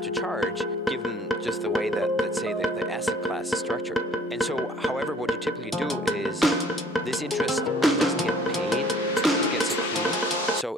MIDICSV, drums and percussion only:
0, 0, Header, 1, 2, 480
1, 0, Start_track
1, 0, Tempo, 352941
1, 102, Time_signature, 4, 2, 24, 8
1, 14431, End_track
2, 0, Start_track
2, 0, Title_t, "Drums"
2, 230, Note_on_c, 9, 37, 46
2, 366, Note_off_c, 9, 37, 0
2, 580, Note_on_c, 9, 37, 71
2, 716, Note_off_c, 9, 37, 0
2, 821, Note_on_c, 9, 37, 46
2, 957, Note_off_c, 9, 37, 0
2, 1186, Note_on_c, 9, 37, 72
2, 1322, Note_off_c, 9, 37, 0
2, 1426, Note_on_c, 9, 37, 47
2, 1562, Note_off_c, 9, 37, 0
2, 1779, Note_on_c, 9, 37, 71
2, 1915, Note_off_c, 9, 37, 0
2, 2017, Note_on_c, 9, 37, 49
2, 2153, Note_off_c, 9, 37, 0
2, 2383, Note_on_c, 9, 37, 74
2, 2519, Note_off_c, 9, 37, 0
2, 2625, Note_on_c, 9, 37, 49
2, 2761, Note_off_c, 9, 37, 0
2, 2980, Note_on_c, 9, 37, 75
2, 3116, Note_off_c, 9, 37, 0
2, 3224, Note_on_c, 9, 37, 46
2, 3360, Note_off_c, 9, 37, 0
2, 3592, Note_on_c, 9, 37, 74
2, 3728, Note_off_c, 9, 37, 0
2, 3831, Note_on_c, 9, 37, 47
2, 3967, Note_off_c, 9, 37, 0
2, 4184, Note_on_c, 9, 37, 81
2, 4320, Note_off_c, 9, 37, 0
2, 4424, Note_on_c, 9, 37, 54
2, 4560, Note_off_c, 9, 37, 0
2, 4795, Note_on_c, 9, 37, 76
2, 4931, Note_off_c, 9, 37, 0
2, 5036, Note_on_c, 9, 37, 51
2, 5172, Note_off_c, 9, 37, 0
2, 5387, Note_on_c, 9, 37, 75
2, 5523, Note_off_c, 9, 37, 0
2, 5626, Note_on_c, 9, 37, 51
2, 5762, Note_off_c, 9, 37, 0
2, 5993, Note_on_c, 9, 37, 78
2, 6129, Note_off_c, 9, 37, 0
2, 6231, Note_on_c, 9, 37, 49
2, 6367, Note_off_c, 9, 37, 0
2, 6587, Note_on_c, 9, 37, 75
2, 6723, Note_off_c, 9, 37, 0
2, 6829, Note_on_c, 9, 37, 51
2, 6965, Note_off_c, 9, 37, 0
2, 7192, Note_on_c, 9, 37, 79
2, 7328, Note_off_c, 9, 37, 0
2, 7437, Note_on_c, 9, 37, 52
2, 7573, Note_off_c, 9, 37, 0
2, 7785, Note_on_c, 9, 42, 82
2, 7912, Note_on_c, 9, 37, 50
2, 7921, Note_off_c, 9, 42, 0
2, 8025, Note_on_c, 9, 42, 69
2, 8048, Note_off_c, 9, 37, 0
2, 8161, Note_off_c, 9, 42, 0
2, 8262, Note_on_c, 9, 37, 80
2, 8262, Note_on_c, 9, 42, 76
2, 8398, Note_off_c, 9, 37, 0
2, 8398, Note_off_c, 9, 42, 0
2, 8505, Note_on_c, 9, 37, 52
2, 8641, Note_off_c, 9, 37, 0
2, 8743, Note_on_c, 9, 38, 112
2, 8743, Note_on_c, 9, 42, 83
2, 8869, Note_on_c, 9, 37, 75
2, 8879, Note_off_c, 9, 38, 0
2, 8879, Note_off_c, 9, 42, 0
2, 8980, Note_on_c, 9, 42, 60
2, 9005, Note_off_c, 9, 37, 0
2, 9110, Note_on_c, 9, 37, 51
2, 9116, Note_off_c, 9, 42, 0
2, 9221, Note_on_c, 9, 42, 79
2, 9246, Note_off_c, 9, 37, 0
2, 9357, Note_off_c, 9, 42, 0
2, 9459, Note_on_c, 9, 37, 84
2, 9595, Note_off_c, 9, 37, 0
2, 9698, Note_on_c, 9, 37, 51
2, 9698, Note_on_c, 9, 42, 80
2, 9834, Note_off_c, 9, 37, 0
2, 9834, Note_off_c, 9, 42, 0
2, 9939, Note_on_c, 9, 42, 67
2, 10064, Note_on_c, 9, 37, 78
2, 10075, Note_off_c, 9, 42, 0
2, 10175, Note_on_c, 9, 42, 83
2, 10200, Note_off_c, 9, 37, 0
2, 10304, Note_on_c, 9, 37, 53
2, 10311, Note_off_c, 9, 42, 0
2, 10440, Note_off_c, 9, 37, 0
2, 10657, Note_on_c, 9, 37, 76
2, 10657, Note_on_c, 9, 38, 116
2, 10657, Note_on_c, 9, 42, 80
2, 10793, Note_off_c, 9, 37, 0
2, 10793, Note_off_c, 9, 38, 0
2, 10793, Note_off_c, 9, 42, 0
2, 10894, Note_on_c, 9, 37, 50
2, 10894, Note_on_c, 9, 38, 57
2, 10894, Note_on_c, 9, 42, 65
2, 11030, Note_off_c, 9, 37, 0
2, 11030, Note_off_c, 9, 38, 0
2, 11030, Note_off_c, 9, 42, 0
2, 11138, Note_on_c, 9, 42, 82
2, 11268, Note_on_c, 9, 37, 82
2, 11274, Note_off_c, 9, 42, 0
2, 11404, Note_off_c, 9, 37, 0
2, 11508, Note_on_c, 9, 37, 52
2, 11618, Note_on_c, 9, 42, 83
2, 11644, Note_off_c, 9, 37, 0
2, 11754, Note_off_c, 9, 42, 0
2, 11859, Note_on_c, 9, 37, 77
2, 11859, Note_on_c, 9, 42, 66
2, 11995, Note_off_c, 9, 37, 0
2, 11995, Note_off_c, 9, 42, 0
2, 12101, Note_on_c, 9, 37, 51
2, 12101, Note_on_c, 9, 42, 83
2, 12237, Note_off_c, 9, 37, 0
2, 12237, Note_off_c, 9, 42, 0
2, 12468, Note_on_c, 9, 37, 73
2, 12468, Note_on_c, 9, 82, 36
2, 12580, Note_on_c, 9, 38, 123
2, 12580, Note_on_c, 9, 42, 79
2, 12604, Note_off_c, 9, 37, 0
2, 12604, Note_off_c, 9, 82, 0
2, 12713, Note_on_c, 9, 37, 53
2, 12716, Note_off_c, 9, 38, 0
2, 12716, Note_off_c, 9, 42, 0
2, 12823, Note_on_c, 9, 42, 67
2, 12849, Note_off_c, 9, 37, 0
2, 12959, Note_off_c, 9, 42, 0
2, 13062, Note_on_c, 9, 37, 78
2, 13062, Note_on_c, 9, 42, 85
2, 13191, Note_on_c, 9, 82, 64
2, 13198, Note_off_c, 9, 37, 0
2, 13198, Note_off_c, 9, 42, 0
2, 13305, Note_on_c, 9, 37, 54
2, 13327, Note_off_c, 9, 82, 0
2, 13441, Note_off_c, 9, 37, 0
2, 13543, Note_on_c, 9, 42, 81
2, 13670, Note_on_c, 9, 37, 77
2, 13679, Note_off_c, 9, 42, 0
2, 13780, Note_on_c, 9, 42, 67
2, 13806, Note_off_c, 9, 37, 0
2, 13907, Note_on_c, 9, 37, 51
2, 13916, Note_off_c, 9, 42, 0
2, 14020, Note_on_c, 9, 42, 79
2, 14043, Note_off_c, 9, 37, 0
2, 14156, Note_off_c, 9, 42, 0
2, 14258, Note_on_c, 9, 37, 70
2, 14383, Note_on_c, 9, 82, 36
2, 14394, Note_off_c, 9, 37, 0
2, 14431, Note_off_c, 9, 82, 0
2, 14431, End_track
0, 0, End_of_file